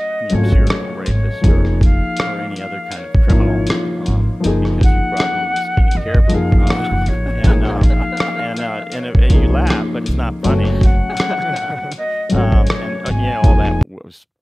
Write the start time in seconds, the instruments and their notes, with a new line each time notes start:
Already playing: felt piano F#3 A3 C#4 F#4, flute D#5
0.30 upright bass G#1, felt piano F#3 A3, closed hi-hat
0.34 felt piano C#4 F4, flute C#5
0.43 felt piano F#4
0.52 kick
0.67 cross-stick, closed hi-hat
0.71 flute C#5
1.03 flute C5, closed hi-hat
1.08 upright bass G#1, flute C#5
1.42 upright bass F1, felt piano F3 A#3, kick, closed hi-hat
1.46 felt piano D#4 G#4
1.65 cross-stick
1.81 flute F5, kick, closed hi-hat
2.17 cross-stick, closed hi-hat
2.56 flute F5, closed hi-hat
2.91 closed hi-hat
2.96 flute C#5
3.15 kick
3.28 upright bass G#1, felt piano F3 A#3, kick, closed hi-hat
3.32 felt piano D#4 E4
3.41 felt piano F4
3.67 cross-stick, closed hi-hat
4.06 upright bass G#1, closed hi-hat
4.40 felt piano F3 A#3, closed hi-hat
4.45 upright bass F#1, felt piano D#4 G#4
4.65 cross-stick
4.81 flute F#5, kick, closed hi-hat
5.17 cross-stick, closed hi-hat
5.56 closed hi-hat
5.77 kick
5.91 upright bass F#2, closed hi-hat
5.97 flute D#5
6.15 kick
6.28 felt piano F3 A#3, closed hi-hat
6.33 upright bass F#2, felt piano D#4 G#4, flute F5
6.52 kick
6.67 cross-stick, closed hi-hat
6.71 flute F#5
6.91 upright bass F#1
7.06 upright bass A1, flute C#5, closed hi-hat
7.43 upright bass A#1, felt piano F3 A#3, kick, closed hi-hat
7.47 felt piano D#4 G#4
7.65 cross-stick
7.81 flute F5, kick, closed hi-hat
8.17 cross-stick, closed hi-hat
8.57 flute F5, closed hi-hat
8.92 closed hi-hat
8.96 flute C#5
9.15 kick
9.29 upright bass C2, felt piano F3 A#3, kick, closed hi-hat
9.33 felt piano D#4 G#4
9.67 cross-stick, closed hi-hat
10.06 upright bass C2, closed hi-hat
10.43 upright bass F#1, felt piano F#3 A3, closed hi-hat
10.47 felt piano C#4 F#4
10.65 cross-stick
10.81 flute F#5, kick, closed hi-hat
11.17 cross-stick, closed hi-hat
11.56 closed hi-hat
11.92 closed hi-hat
11.97 flute D#5
12.29 upright bass G#1, felt piano F#3 A3, closed hi-hat
12.33 felt piano C#4 F#4, flute C#5
12.52 kick
12.67 cross-stick, closed hi-hat
12.73 flute C#5
13.06 upright bass G#1, closed hi-hat
13.10 flute G#5
13.42 upright bass F1, felt piano F3 A#3, kick, closed hi-hat
13.46 felt piano D#4 G#4
13.65 cross-stick